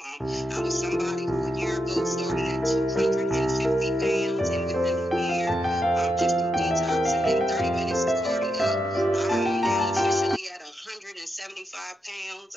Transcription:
0.20 C2
0.56 F4 A4
0.93 F3 F4 A4
1.27 C2
1.61 F4 A4
1.96 F3 F4 A4
2.29 C2
2.62 E4 A#4
2.96 G3 E4 A#4
3.30 C2
3.64 E4 A#4
4.02 G3 E4 A#4
4.39 F2 D5
4.74 C4 A4 C5
5.11 F3 C4 A4 G5
5.29 F5
5.47 F2 A5
5.64 G5
5.82 C4 A4 F5
6.19 F3 C4 A4 F5
6.54 E2 G5
6.71 E5
6.89 C4 A#4 G5
7.05 F5
7.24 G3 C4 A#4 E5
7.41 G5
7.57 F2 F5
7.91 C4 A4 C5
8.07 E5
8.25 A3 C4 A4 D5
8.42 C5
8.60 G2 E5
8.95 F4 G4 D5
9.29 A#3 F4 G4 A5
9.46 G5
9.63 G2 A#5
9.79 A5
9.97 F4 G4 G5
10.31 A#3 F4 G4 G5

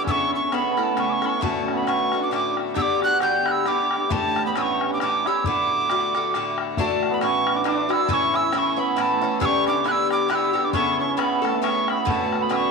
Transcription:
Already playing: A3 B3 D4 E4
0.04 C#3 C#4 E6, bodhran
0.08 B3 E4 A4 C#6
0.29 C#4
0.35 C#6
0.52 C#3 B3 E4 A4 B5, bodhran
0.69 B3
0.77 A3 B3 E4 A4 B5, bodhran
0.83 A5
0.95 C#3 B3 C#4 E4 A4, bodhran
0.99 C#6
1.09 C#4 C#6 D6
1.22 B3 C#4 E4 A4, bodhran
1.26 B5 C#6
1.40 A2 D3 A3 F#4 A5, bodhran
1.68 bodhran
1.74 B3 B5
1.82 C#4
1.87 A2 D3 A3 F#4 C#6, bodhran
2.12 D3 A3 F#4, bodhran
2.17 D4 E4
2.23 D6
2.29 A2 D3 A3 D4, bodhran
2.34 F#4 D6
2.57 bodhran
2.74 G2 D3 B3 D4 G4 E6, bodhran
2.82 D6
2.99 F#4, bodhran
3.04 F#6
3.20 G2 D3 B3 G4 G6, bodhran
3.45 E4 F#6, bodhran
3.52 E6
3.65 G2 D3 B3 D4 G4 D6, bodhran
3.81 D4
3.91 bodhran
3.96 D4
4.09 A2 E3 A3 C#4 G4 A5, bodhran
4.36 bodhran
4.45 B3 B5
4.55 A2 E3 C#4 G4 E6, bodhran
4.62 C#6
4.81 bodhran
4.90 D4 D6
5.00 A2 E3 C#4 D4 G4 D6, bodhran
5.25 E3 C#4 E4 G4 E6, bodhran
5.44 A2 D3 A3 D4 F#4 D6, bodhran
5.90 A2 D3 A3 F#4, bodhran
6.15 D3 A3 F#4, bodhran
6.34 A2 D3 A3 F#4, bodhran
6.58 bodhran
6.77 A2 E3 A3 D4 F#4 A5, bodhran
7.03 bodhran
7.10 B3 B5
7.21 A2 E3 C#4 F#4 C#6, bodhran
7.47 bodhran
7.55 D4 D6
7.64 A2 E3 D4 F#4 D6, bodhran
7.89 E3 D4 E4 F#4 E6, bodhran
8.09 A2 E3 C#4 E4 E6, bodhran
8.13 C#6
8.34 E4 E6, bodhran
8.52 A2 E3 C#4 E4 E6, bodhran
8.58 C#6
8.76 E3 B3 C#4 E4 B5
8.96 A2 E3 A3 C#4 E4 B5, bodhran
9.02 A5
9.21 E3 C#4 E4, bodhran
9.40 G2 D3 B3 C#4 G4 E6, bodhran
9.45 C#6
9.67 D4 D6, bodhran
9.84 G2 D3 B3 E4 G4 F#6, bodhran
9.91 E6
10.10 D6, bodhran
10.28 G2 D3 B3 E4 G4 F#6, bodhran
10.35 E6
10.53 D3 B3 G4, bodhran
10.64 D4 D6
10.73 C#3 B3 C#4 E4 A4 C#6, bodhran
11.00 C#4 C#6
11.17 C#3 B3 E4 A4 B5, bodhran
11.42 A3 B3 E4 A4 A5, bodhran
11.48 A3
11.54 A3
11.62 C#3 B3 C#4 E4 A4 C#6, bodhran
11.88 B3 B5, bodhran
12.05 A2 D3 A3 F#4 A5, bodhran
12.33 bodhran
12.41 B3 B5
12.49 A2 D3 A3 C#4 F#4 E6, bodhran
12.56 C#6

